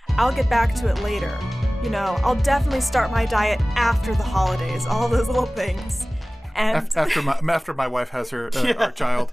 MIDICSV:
0, 0, Header, 1, 7, 480
1, 0, Start_track
1, 0, Key_signature, 2, "minor"
1, 0, Tempo, 437956
1, 101, Time_signature, 4, 2, 24, 8
1, 10078, End_track
2, 0, Start_track
2, 0, Title_t, "Violin section"
2, 0, Program_c, 0, 48
2, 99, Note_on_c, 0, 83, 112
2, 551, Note_off_c, 0, 83, 0
2, 582, Note_on_c, 0, 81, 79
2, 1033, Note_off_c, 0, 81, 0
2, 1060, Note_on_c, 0, 85, 101
2, 1977, Note_off_c, 0, 85, 0
2, 2261, Note_on_c, 0, 83, 78
2, 2489, Note_off_c, 0, 83, 0
2, 3222, Note_on_c, 0, 81, 90
2, 3899, Note_off_c, 0, 81, 0
2, 3942, Note_on_c, 0, 83, 109
2, 4393, Note_off_c, 0, 83, 0
2, 4422, Note_on_c, 0, 81, 88
2, 4873, Note_off_c, 0, 81, 0
2, 4901, Note_on_c, 0, 85, 95
2, 5817, Note_off_c, 0, 85, 0
2, 6101, Note_on_c, 0, 83, 95
2, 6329, Note_off_c, 0, 83, 0
2, 6820, Note_on_c, 0, 81, 80
2, 7049, Note_off_c, 0, 81, 0
2, 7060, Note_on_c, 0, 78, 82
2, 7737, Note_off_c, 0, 78, 0
2, 10078, End_track
3, 0, Start_track
3, 0, Title_t, "Harp"
3, 0, Program_c, 1, 46
3, 102, Note_on_c, 1, 71, 82
3, 338, Note_on_c, 1, 76, 78
3, 821, Note_on_c, 1, 78, 75
3, 1543, Note_on_c, 1, 74, 85
3, 1779, Note_on_c, 1, 73, 81
3, 1845, Note_off_c, 1, 74, 0
3, 2017, Note_off_c, 1, 71, 0
3, 2021, Note_on_c, 1, 71, 91
3, 2226, Note_off_c, 1, 76, 0
3, 2261, Note_on_c, 1, 74, 87
3, 2327, Note_off_c, 1, 73, 0
3, 2583, Note_off_c, 1, 78, 0
3, 2740, Note_on_c, 1, 76, 80
3, 2978, Note_off_c, 1, 74, 0
3, 2982, Note_on_c, 1, 74, 90
3, 3221, Note_on_c, 1, 78, 80
3, 3460, Note_off_c, 1, 78, 0
3, 3464, Note_on_c, 1, 78, 80
3, 3937, Note_off_c, 1, 71, 0
3, 3941, Note_on_c, 1, 71, 101
3, 4177, Note_off_c, 1, 76, 0
3, 4182, Note_on_c, 1, 76, 81
3, 4655, Note_off_c, 1, 78, 0
3, 4660, Note_on_c, 1, 78, 77
3, 5006, Note_off_c, 1, 74, 0
3, 5381, Note_on_c, 1, 74, 83
3, 5619, Note_on_c, 1, 73, 86
3, 5685, Note_off_c, 1, 74, 0
3, 5851, Note_off_c, 1, 71, 0
3, 5856, Note_on_c, 1, 71, 92
3, 6070, Note_off_c, 1, 76, 0
3, 6101, Note_on_c, 1, 74, 100
3, 6166, Note_off_c, 1, 73, 0
3, 6422, Note_off_c, 1, 78, 0
3, 6581, Note_on_c, 1, 76, 79
3, 6817, Note_off_c, 1, 74, 0
3, 6821, Note_on_c, 1, 74, 81
3, 7061, Note_on_c, 1, 78, 86
3, 7293, Note_off_c, 1, 74, 0
3, 7298, Note_on_c, 1, 74, 85
3, 8102, Note_off_c, 1, 71, 0
3, 8469, Note_off_c, 1, 76, 0
3, 8823, Note_off_c, 1, 78, 0
3, 9322, Note_off_c, 1, 74, 0
3, 10078, End_track
4, 0, Start_track
4, 0, Title_t, "Analog synth pad"
4, 0, Program_c, 2, 89
4, 99, Note_on_c, 2, 59, 80
4, 99, Note_on_c, 2, 69, 73
4, 99, Note_on_c, 2, 74, 88
4, 7736, Note_off_c, 2, 59, 0
4, 7736, Note_off_c, 2, 69, 0
4, 7736, Note_off_c, 2, 74, 0
4, 10078, End_track
5, 0, Start_track
5, 0, Title_t, "Synth pluck"
5, 0, Program_c, 3, 84
5, 101, Note_on_c, 3, 50, 100
5, 342, Note_on_c, 3, 54, 83
5, 582, Note_on_c, 3, 57, 91
5, 821, Note_on_c, 3, 59, 86
5, 1288, Note_off_c, 3, 50, 0
5, 1301, Note_on_c, 3, 50, 86
5, 1528, Note_off_c, 3, 54, 0
5, 1542, Note_on_c, 3, 54, 88
5, 1769, Note_off_c, 3, 57, 0
5, 1783, Note_on_c, 3, 57, 82
5, 2008, Note_off_c, 3, 50, 0
5, 2021, Note_off_c, 3, 59, 0
5, 2022, Note_on_c, 3, 50, 96
5, 2249, Note_off_c, 3, 54, 0
5, 2262, Note_on_c, 3, 54, 88
5, 2488, Note_off_c, 3, 57, 0
5, 2501, Note_on_c, 3, 57, 93
5, 2741, Note_on_c, 3, 59, 87
5, 3207, Note_off_c, 3, 50, 0
5, 3220, Note_on_c, 3, 50, 81
5, 3445, Note_off_c, 3, 54, 0
5, 3459, Note_on_c, 3, 54, 90
5, 3685, Note_off_c, 3, 57, 0
5, 3698, Note_on_c, 3, 57, 81
5, 3926, Note_off_c, 3, 50, 0
5, 3939, Note_on_c, 3, 50, 90
5, 3940, Note_off_c, 3, 54, 0
5, 3940, Note_off_c, 3, 57, 0
5, 3941, Note_off_c, 3, 59, 0
5, 4178, Note_on_c, 3, 54, 80
5, 4419, Note_on_c, 3, 57, 94
5, 4660, Note_on_c, 3, 59, 91
5, 5126, Note_off_c, 3, 50, 0
5, 5139, Note_on_c, 3, 50, 78
5, 5364, Note_off_c, 3, 54, 0
5, 5378, Note_on_c, 3, 54, 88
5, 5605, Note_off_c, 3, 57, 0
5, 5619, Note_on_c, 3, 57, 77
5, 5848, Note_off_c, 3, 50, 0
5, 5861, Note_off_c, 3, 59, 0
5, 5861, Note_on_c, 3, 50, 99
5, 6088, Note_off_c, 3, 54, 0
5, 6101, Note_on_c, 3, 54, 78
5, 6327, Note_off_c, 3, 57, 0
5, 6340, Note_on_c, 3, 57, 91
5, 6581, Note_on_c, 3, 59, 86
5, 7048, Note_off_c, 3, 50, 0
5, 7061, Note_on_c, 3, 50, 79
5, 7288, Note_off_c, 3, 54, 0
5, 7301, Note_on_c, 3, 54, 84
5, 7529, Note_off_c, 3, 57, 0
5, 7542, Note_on_c, 3, 57, 77
5, 7781, Note_off_c, 3, 50, 0
5, 7781, Note_off_c, 3, 54, 0
5, 7781, Note_off_c, 3, 59, 0
5, 7782, Note_off_c, 3, 57, 0
5, 10078, End_track
6, 0, Start_track
6, 0, Title_t, "808-style bass"
6, 0, Program_c, 4, 38
6, 101, Note_on_c, 4, 35, 116
6, 446, Note_off_c, 4, 35, 0
6, 461, Note_on_c, 4, 35, 107
6, 692, Note_off_c, 4, 35, 0
6, 701, Note_on_c, 4, 35, 100
6, 932, Note_off_c, 4, 35, 0
6, 941, Note_on_c, 4, 35, 108
6, 1540, Note_on_c, 4, 47, 100
6, 1557, Note_off_c, 4, 35, 0
6, 1769, Note_off_c, 4, 47, 0
6, 1782, Note_on_c, 4, 35, 106
6, 2127, Note_off_c, 4, 35, 0
6, 2382, Note_on_c, 4, 35, 106
6, 2612, Note_off_c, 4, 35, 0
6, 2623, Note_on_c, 4, 35, 101
6, 2852, Note_off_c, 4, 35, 0
6, 2861, Note_on_c, 4, 35, 105
6, 3437, Note_off_c, 4, 35, 0
6, 3460, Note_on_c, 4, 35, 107
6, 3921, Note_off_c, 4, 35, 0
6, 3940, Note_on_c, 4, 35, 118
6, 4286, Note_off_c, 4, 35, 0
6, 4301, Note_on_c, 4, 35, 102
6, 4532, Note_off_c, 4, 35, 0
6, 4541, Note_on_c, 4, 35, 102
6, 4771, Note_off_c, 4, 35, 0
6, 4781, Note_on_c, 4, 47, 106
6, 5587, Note_off_c, 4, 47, 0
6, 5621, Note_on_c, 4, 35, 108
6, 5966, Note_off_c, 4, 35, 0
6, 6221, Note_on_c, 4, 35, 103
6, 6451, Note_off_c, 4, 35, 0
6, 6462, Note_on_c, 4, 35, 101
6, 6692, Note_off_c, 4, 35, 0
6, 6701, Note_on_c, 4, 35, 103
6, 7047, Note_off_c, 4, 35, 0
6, 7061, Note_on_c, 4, 35, 102
6, 7291, Note_off_c, 4, 35, 0
6, 7300, Note_on_c, 4, 35, 109
6, 7531, Note_off_c, 4, 35, 0
6, 10078, End_track
7, 0, Start_track
7, 0, Title_t, "Drums"
7, 101, Note_on_c, 9, 36, 117
7, 101, Note_on_c, 9, 42, 67
7, 210, Note_off_c, 9, 36, 0
7, 210, Note_off_c, 9, 42, 0
7, 220, Note_on_c, 9, 42, 52
7, 330, Note_off_c, 9, 42, 0
7, 341, Note_on_c, 9, 42, 83
7, 450, Note_off_c, 9, 42, 0
7, 461, Note_on_c, 9, 36, 90
7, 461, Note_on_c, 9, 42, 61
7, 570, Note_off_c, 9, 36, 0
7, 570, Note_off_c, 9, 42, 0
7, 580, Note_on_c, 9, 42, 81
7, 690, Note_off_c, 9, 42, 0
7, 701, Note_on_c, 9, 36, 101
7, 701, Note_on_c, 9, 42, 64
7, 810, Note_off_c, 9, 42, 0
7, 811, Note_off_c, 9, 36, 0
7, 821, Note_on_c, 9, 42, 79
7, 931, Note_off_c, 9, 42, 0
7, 941, Note_on_c, 9, 36, 99
7, 1051, Note_off_c, 9, 36, 0
7, 1061, Note_on_c, 9, 42, 77
7, 1062, Note_on_c, 9, 39, 121
7, 1171, Note_off_c, 9, 39, 0
7, 1171, Note_off_c, 9, 42, 0
7, 1181, Note_on_c, 9, 42, 61
7, 1291, Note_off_c, 9, 42, 0
7, 1301, Note_on_c, 9, 42, 79
7, 1411, Note_off_c, 9, 42, 0
7, 1421, Note_on_c, 9, 42, 59
7, 1531, Note_off_c, 9, 42, 0
7, 1542, Note_on_c, 9, 42, 63
7, 1652, Note_off_c, 9, 42, 0
7, 1662, Note_on_c, 9, 42, 86
7, 1771, Note_off_c, 9, 42, 0
7, 1781, Note_on_c, 9, 36, 105
7, 1782, Note_on_c, 9, 42, 67
7, 1891, Note_off_c, 9, 36, 0
7, 1891, Note_off_c, 9, 42, 0
7, 2022, Note_on_c, 9, 42, 66
7, 2132, Note_off_c, 9, 42, 0
7, 2142, Note_on_c, 9, 42, 53
7, 2252, Note_off_c, 9, 42, 0
7, 2262, Note_on_c, 9, 42, 82
7, 2372, Note_off_c, 9, 42, 0
7, 2382, Note_on_c, 9, 36, 86
7, 2382, Note_on_c, 9, 42, 64
7, 2491, Note_off_c, 9, 36, 0
7, 2492, Note_off_c, 9, 42, 0
7, 2502, Note_on_c, 9, 42, 83
7, 2612, Note_off_c, 9, 42, 0
7, 2622, Note_on_c, 9, 36, 101
7, 2622, Note_on_c, 9, 42, 65
7, 2732, Note_off_c, 9, 36, 0
7, 2732, Note_off_c, 9, 42, 0
7, 2742, Note_on_c, 9, 46, 83
7, 2852, Note_off_c, 9, 46, 0
7, 2861, Note_on_c, 9, 36, 99
7, 2971, Note_off_c, 9, 36, 0
7, 2982, Note_on_c, 9, 39, 117
7, 2982, Note_on_c, 9, 42, 79
7, 3091, Note_off_c, 9, 39, 0
7, 3091, Note_off_c, 9, 42, 0
7, 3102, Note_on_c, 9, 42, 63
7, 3212, Note_off_c, 9, 42, 0
7, 3222, Note_on_c, 9, 42, 80
7, 3331, Note_off_c, 9, 42, 0
7, 3342, Note_on_c, 9, 42, 59
7, 3452, Note_off_c, 9, 42, 0
7, 3460, Note_on_c, 9, 36, 94
7, 3461, Note_on_c, 9, 42, 63
7, 3570, Note_off_c, 9, 36, 0
7, 3571, Note_off_c, 9, 42, 0
7, 3581, Note_on_c, 9, 42, 86
7, 3690, Note_off_c, 9, 42, 0
7, 3701, Note_on_c, 9, 42, 68
7, 3811, Note_off_c, 9, 42, 0
7, 3941, Note_on_c, 9, 36, 115
7, 3941, Note_on_c, 9, 42, 65
7, 4050, Note_off_c, 9, 42, 0
7, 4051, Note_off_c, 9, 36, 0
7, 4061, Note_on_c, 9, 42, 53
7, 4170, Note_off_c, 9, 42, 0
7, 4181, Note_on_c, 9, 42, 80
7, 4290, Note_off_c, 9, 42, 0
7, 4300, Note_on_c, 9, 42, 62
7, 4301, Note_on_c, 9, 36, 89
7, 4410, Note_off_c, 9, 42, 0
7, 4411, Note_off_c, 9, 36, 0
7, 4420, Note_on_c, 9, 42, 83
7, 4530, Note_off_c, 9, 42, 0
7, 4540, Note_on_c, 9, 42, 64
7, 4541, Note_on_c, 9, 36, 104
7, 4650, Note_off_c, 9, 42, 0
7, 4651, Note_off_c, 9, 36, 0
7, 4660, Note_on_c, 9, 42, 81
7, 4770, Note_off_c, 9, 42, 0
7, 4781, Note_on_c, 9, 36, 103
7, 4890, Note_off_c, 9, 36, 0
7, 4900, Note_on_c, 9, 39, 122
7, 4900, Note_on_c, 9, 42, 79
7, 5009, Note_off_c, 9, 42, 0
7, 5010, Note_off_c, 9, 39, 0
7, 5020, Note_on_c, 9, 42, 63
7, 5130, Note_off_c, 9, 42, 0
7, 5140, Note_on_c, 9, 42, 82
7, 5249, Note_off_c, 9, 42, 0
7, 5260, Note_on_c, 9, 42, 58
7, 5370, Note_off_c, 9, 42, 0
7, 5380, Note_on_c, 9, 42, 65
7, 5490, Note_off_c, 9, 42, 0
7, 5500, Note_on_c, 9, 42, 87
7, 5609, Note_off_c, 9, 42, 0
7, 5619, Note_on_c, 9, 42, 67
7, 5620, Note_on_c, 9, 36, 103
7, 5729, Note_off_c, 9, 42, 0
7, 5730, Note_off_c, 9, 36, 0
7, 5860, Note_on_c, 9, 42, 66
7, 5970, Note_off_c, 9, 42, 0
7, 5980, Note_on_c, 9, 42, 54
7, 6090, Note_off_c, 9, 42, 0
7, 6100, Note_on_c, 9, 42, 80
7, 6210, Note_off_c, 9, 42, 0
7, 6221, Note_on_c, 9, 36, 91
7, 6221, Note_on_c, 9, 42, 62
7, 6331, Note_off_c, 9, 36, 0
7, 6331, Note_off_c, 9, 42, 0
7, 6341, Note_on_c, 9, 39, 93
7, 6341, Note_on_c, 9, 42, 84
7, 6451, Note_off_c, 9, 39, 0
7, 6451, Note_off_c, 9, 42, 0
7, 6461, Note_on_c, 9, 42, 66
7, 6462, Note_on_c, 9, 36, 97
7, 6571, Note_off_c, 9, 36, 0
7, 6571, Note_off_c, 9, 42, 0
7, 6581, Note_on_c, 9, 42, 79
7, 6581, Note_on_c, 9, 46, 84
7, 6641, Note_off_c, 9, 42, 0
7, 6641, Note_on_c, 9, 42, 68
7, 6691, Note_off_c, 9, 46, 0
7, 6701, Note_off_c, 9, 42, 0
7, 6701, Note_on_c, 9, 36, 103
7, 6701, Note_on_c, 9, 42, 60
7, 6761, Note_off_c, 9, 42, 0
7, 6761, Note_on_c, 9, 42, 48
7, 6811, Note_off_c, 9, 36, 0
7, 6821, Note_off_c, 9, 42, 0
7, 6821, Note_on_c, 9, 39, 121
7, 6821, Note_on_c, 9, 42, 81
7, 6930, Note_off_c, 9, 39, 0
7, 6930, Note_off_c, 9, 42, 0
7, 6941, Note_on_c, 9, 42, 62
7, 7050, Note_off_c, 9, 42, 0
7, 7060, Note_on_c, 9, 42, 78
7, 7061, Note_on_c, 9, 36, 100
7, 7170, Note_off_c, 9, 42, 0
7, 7171, Note_off_c, 9, 36, 0
7, 7181, Note_on_c, 9, 42, 60
7, 7290, Note_off_c, 9, 42, 0
7, 7300, Note_on_c, 9, 36, 93
7, 7300, Note_on_c, 9, 42, 64
7, 7410, Note_off_c, 9, 36, 0
7, 7410, Note_off_c, 9, 42, 0
7, 7421, Note_on_c, 9, 42, 89
7, 7531, Note_off_c, 9, 42, 0
7, 7541, Note_on_c, 9, 42, 68
7, 7650, Note_off_c, 9, 42, 0
7, 10078, End_track
0, 0, End_of_file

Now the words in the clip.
I'll get back to it later. You know, I'll definitely start my diet after the holidays, all those little things. And after my after my wife has her uh, our child.